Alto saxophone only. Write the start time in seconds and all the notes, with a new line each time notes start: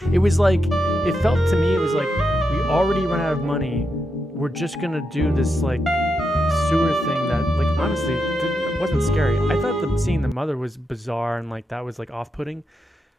0.71 D5
1.14 C5
1.36 A#4
1.77 G#4
1.99 C5
2.20 D#5
2.42 D5
5.86 F5
6.19 D#5
6.51 D5
7.15 D5
7.80 C5
8.94 G#4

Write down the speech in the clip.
It was like it felt to me. It was like we already run out of money. We're just gonna do this like sewer thing that like honestly didn't wasn't scary. I thought the seeing the mother was bizarre and like that was like off putting.